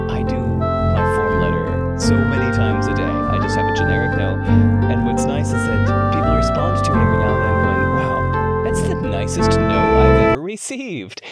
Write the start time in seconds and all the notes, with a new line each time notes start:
Already playing: A3 C4 G4 A4
0.09 F1
0.27 C4
0.43 F1
0.61 E5
0.79 F1
0.97 A4 C5
1.32 E1
1.67 F1 C4
2.02 G1 A#3 A#4
2.37 G4
2.54 G1
2.71 D4 C5
2.90 G1
3.08 D5
3.24 G1
3.42 A4 A5
3.77 F1 G5
4.12 G1 C4
4.47 G1 A#3
4.82 G4
4.99 G1
5.17 C4
5.34 G1
5.53 A#4
5.70 G1
5.87 G4 D5
6.22 A#1 E5
6.57 G1 C4 D5
6.92 F1 A3 C5
7.28 G4
7.45 F1
7.63 C4
7.80 F1
8.16 F1
8.33 A4
8.68 E1
9.03 F1 C4
9.38 F1 A3 E4 A4
9.73 E1 A4 D7
9.91 C2
10.08 C4
10.27 F1